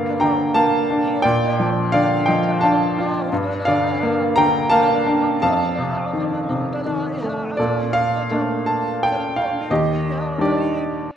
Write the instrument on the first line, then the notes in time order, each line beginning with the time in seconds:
grand piano
Already playing: G2 D3 A#3 D5 F5
0.20 D3 G5 A#5
0.54 A#3 F5 A5
0.90 D4
1.22 A#2 D5 G5
1.60 F3
1.92 D3 D5 F5
2.26 F3 D#5 G5
2.61 D4 F5 A5
2.98 F4
3.33 G2
3.65 D3 D5 F5
4.03 A#3
4.36 D3 G5 A#5
4.70 A#3 F5 A5
5.07 D4
5.42 F2 F5 A5
5.78 C3
6.13 D#3
6.49 C3
6.86 D#3
7.23 A3
7.57 A#2 A4 D5
7.93 F5
8.31 A3 A#3 D4
8.66 A5
9.03 G5
9.36 F5
9.71 D#2 G4 D#5
10.38 D#3 G3 D4 G4 D5